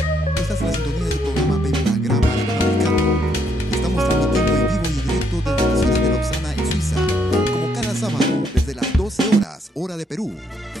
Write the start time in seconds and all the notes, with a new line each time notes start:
0.00 D#2 D#5
0.27 C#5
0.36 G#1, kick, hi-hat pedal, ride
0.60 G#3 C#4 E4 B4
0.73 A#1 A#4, kick, ride
1.01 G#4
1.10 C#2, kick, hi-hat pedal, ride
1.24 snare
1.35 D#3 B3 C#4 F#4 G4, snare, ride
1.47 D#2 G4, high tom
1.73 snare
1.84 A#2, hi-hat pedal, high tom
2.09 G#3 B3 F#4 A#4, floor tom
2.22 G#2 G#3 B3 D#4 F#4 A#4, kick, crash
2.36 snare
2.48 A#3, snare
2.59 F#2 G#3 B3 D#4 F#4 A#4, kick, hi-hat pedal, ride
2.85 B3, ride
2.97 D#2, kick, ride
3.21 G#3 B3 F#4 A#4
3.34 C#2, kick, hi-hat pedal, ride
3.47 B1
3.59 G#1, ride
3.72 B1 G#3 B3 F#4 A#4, kick, ride
3.97 C#4
4.09 A#1 G#3 B3 D#4 F#4 A#4, kick, hi-hat pedal, ride
4.35 D#4, snare, ride
4.46 G#1, kick, ride
4.83 B1, kick, hi-hat pedal, ride
4.97 snare
5.08 G#3 B3 F#4 A#4, snare, ride
5.21 G#1, kick, ride
5.46 C#4
5.58 A#1 G#3 B3 D#4 F#4 A#4, kick, snare, hi-hat pedal, ride
5.82 D#4, kick, ride
5.95 B1, kick, ride
6.32 C#2, kick, hi-hat pedal, ride
6.57 G#3 B3 F#4 A#4, ride
6.70 D#2, kick, ride
6.96 F#4, snare
7.08 F#2, kick, hi-hat pedal, ride
7.31 G#3 B3 D#4 F#4 G#4 A#4, ride
7.45 B2, kick, ride
7.82 A#2, kick, hi-hat pedal, ride
7.94 snare
8.08 snare
8.18 C#3 G#3 C#4 D#4 E4 B4, snare
8.44 snare
8.57 kick, hi-hat pedal
8.82 snare
8.95 kick
9.19 snare
9.32 hi-hat pedal, high tom